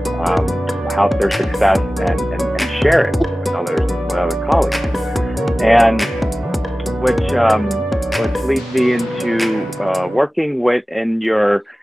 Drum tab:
HH |x-x-x-x-x--xx-o-|x-x-x-x-x--x-x--|x-x-x-x-x--xx-o-|x-x-x-x-x--x-x--|
CP |------------x---|--------x-------|------------x---|--------x-------|
SD |------r-------r-|--------------r-|--------------r-|--------------r-|
BD |---o------o--o--|o--o------o--o--|---o------o--o--|o--o------o--o--|

HH |x-x-x-x-x--xx-o-|x-x-x-x-x--x-x--|
CP |------------x---|--------x-------|
SD |------r-------r-|----------------|
BD |---o------o--o--|----------------|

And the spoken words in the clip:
um, how their success and, and, and share it with others, with other colleagues. And which, um, which leads me into uh, working with in your,